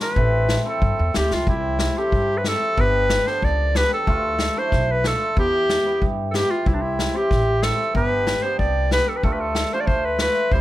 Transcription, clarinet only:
0.02 0.63 B4 medium
0.68 1.12 A4 medium
1.17 1.35 G4 medium
1.34 1.49 F4 medium
1.49 2.00 E4 medium
1.98 2.39 G4 loud
2.37 2.49 B4 medium
2.48 2.82 A4 loud
2.80 3.29 B4 loud
3.28 3.46 C5 loud
3.44 3.78 D5 medium
3.77 3.92 B4 loud
3.93 4.60 A4 loud
4.58 4.93 C5 medium
4.92 5.08 B4 medium
5.07 5.38 A4 loud
5.39 6.03 G4 loud
6.31 6.53 G4 medium
6.31 6.36 A4 medium
6.51 6.69 F4 medium
6.67 6.76 E4 medium
6.74 6.83 D4 medium
6.82 7.18 E4 medium
7.17 7.64 G4 loud
7.63 7.95 A4 medium
7.96 8.44 B4 medium
8.43 8.58 C5 medium
8.59 8.89 D5 medium
8.93 9.10 B4 loud
9.08 9.18 A4 medium
9.16 9.25 B4 medium
9.23 9.33 A4 medium
9.32 9.42 B4 medium
9.40 9.75 A4 medium
9.73 9.82 C5 medium
9.80 9.88 D5 medium
9.87 10.07 C5 medium
10.05 10.21 B4 medium
10.21 10.55 B4 loud
10.53 10.61 C5 medium

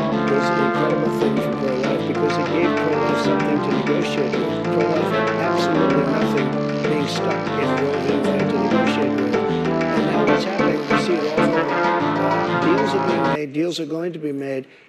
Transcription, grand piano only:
0.12 0.37 A3 medium
0.12 0.38 A4 medium
0.12 0.38 A5 medium
0.43 0.56 F3 medium
0.43 0.56 F4 medium
0.43 0.56 F5 medium
0.59 0.72 A3 medium
0.59 0.72 A4 medium
0.59 0.72 A5 medium
0.75 1.00 D4 medium
0.75 1.00 D5 medium
0.75 1.01 D6 medium
1.06 1.31 A3 medium
1.06 1.32 A4 medium
1.06 1.32 A5 medium
1.37 1.50 D3 medium
1.37 1.50 D4 medium
1.37 1.50 D5 medium
1.53 1.78 D3 medium
1.53 1.78 D4 medium
1.53 1.79 D5 medium
1.84 2.09 D3 medium
1.84 2.09 D4 medium
1.84 2.10 A4 medium
2.15 2.41 F3 medium
2.15 2.41 F4 medium
2.15 2.41 A4 medium
2.47 2.59 F3 medium
2.47 2.59 F4 medium
2.47 2.59 A4 medium
2.62 2.87 D3 medium
2.62 2.88 D4 medium
2.62 2.88 D5 medium
2.94 3.06 F3 medium
2.94 3.06 F4 medium
2.94 3.06 G4 medium
3.09 3.21 D3 medium
3.09 3.21 D4 medium
3.09 3.22 D5 medium
3.25 3.50 D3 medium
3.25 3.51 D4 medium
3.25 3.51 D5 medium
3.56 3.81 F3 medium
3.56 3.81 F4 medium
3.56 3.82 G4 medium
3.87 4.00 D3 medium
3.87 4.00 D4 medium
3.87 4.00 D5 medium
4.02 4.28 D3 medium
4.02 4.28 D4 medium
4.02 4.28 D5 medium
4.33 4.59 D3 medium
4.33 4.59 D4 medium
4.33 4.59 A4 medium
4.65 4.90 F3 medium
4.65 4.90 F4 medium
4.65 4.91 A4 medium
4.96 5.09 F3 medium
4.96 5.09 F4 medium
4.96 5.09 A4 medium
5.12 5.37 C#3 medium
5.12 5.38 C#4 medium
5.12 5.38 C#5 medium
5.43 5.56 E3 medium
5.43 5.56 E4 medium
5.43 5.56 G4 medium
5.59 5.72 C#3 medium
5.59 5.72 C#4 medium
5.59 5.72 C#5 medium
5.75 6.00 C#3 medium
5.75 6.01 C#4 medium
5.75 6.01 C#5 medium
6.07 6.32 E3 medium
6.07 6.32 E4 medium
6.07 6.32 G4 medium
6.38 6.50 D3 medium
6.38 6.50 D4 medium
6.38 6.51 D5 medium
6.54 6.79 D3 medium
6.54 6.79 D4 medium
6.54 6.79 D5 medium
6.84 7.09 F3 medium
6.84 7.10 F4 medium
6.84 7.10 A4 medium
7.15 7.41 F3 medium
7.15 7.41 F4 medium
7.15 7.41 A4 medium
7.47 7.59 F3 medium
7.47 7.60 F4 medium
7.47 7.60 A4 medium
7.62 7.88 D3 medium
7.62 7.88 D4 medium
7.62 7.88 D5 medium
7.93 8.06 F3 medium
7.93 8.06 F4 medium
7.93 8.06 G4 medium
8.09 8.22 D3 medium
8.09 8.22 D4 medium
8.09 8.22 D5 medium
8.24 8.50 D3 medium
8.24 8.50 D4 medium
8.24 8.50 D5 medium
8.55 8.81 F3 medium
8.55 8.81 F4 medium
8.55 8.82 G4 medium
8.87 9.00 D3 medium
8.87 9.00 D4 medium
8.87 9.00 D5 medium
9.02 9.28 D3 medium
9.02 9.28 D4 medium
9.02 9.28 D5 medium
9.34 9.59 G3 medium
9.34 9.60 G4 medium
9.34 9.60 A4 medium
9.65 9.91 G3 medium
9.65 9.91 G4 medium
9.65 9.91 A4 medium
9.97 10.09 G3 medium
9.97 10.10 G4 medium
9.97 10.10 A4 medium
10.12 10.25 D3 medium
10.12 10.25 D4 medium
10.12 10.25 D5 medium
10.28 10.38 C4 medium
10.28 10.38 D4 loud
10.28 10.38 F4 loud
10.59 10.69 C4 medium
10.59 10.69 D4 medium
10.59 10.69 F4 medium
10.91 11.01 C4 medium
10.91 11.01 D4 loud
10.91 11.01 F4 medium
11.37 11.47 C4 medium
11.37 11.48 D4 loud
11.37 11.47 F4 medium
11.53 11.79 D3 medium
11.53 11.79 D4 medium
11.53 11.79 D5 medium
11.84 11.97 F3 medium
11.84 11.97 F4 medium
11.84 11.98 A4 medium
12.00 12.26 D3 loud
12.00 12.26 D4 medium
12.00 12.26 D5 medium
12.31 12.57 F3 medium
12.31 12.57 F4 medium
12.31 12.57 A4 medium
12.62 12.88 C#3 medium
12.62 12.88 C#4 medium
12.62 12.88 C#5 medium
12.94 13.19 E3 medium
12.94 13.19 E4 medium
12.94 13.19 G4 medium
13.24 13.36 C#3 medium
13.24 13.36 C#4 medium
13.24 13.36 C#5 medium

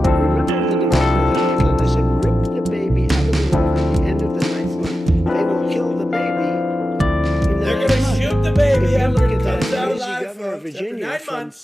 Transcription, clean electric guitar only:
0.49 0.89 F3 medium
0.49 0.89 C4 medium
0.49 0.89 E4 loud
0.49 0.89 A4 loud
1.35 1.52 F3 medium
1.35 1.52 C4 medium
1.35 1.52 E4 medium
1.35 1.52 A4 medium

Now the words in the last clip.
Remember the debate with Hillary Clinton? I said, rip the baby out of the womb at the end of the ninth month. They will kill the baby in the They're gonna shoot the baby If you after look it at that comes out crazy alive, governor of Virginia, nine from months.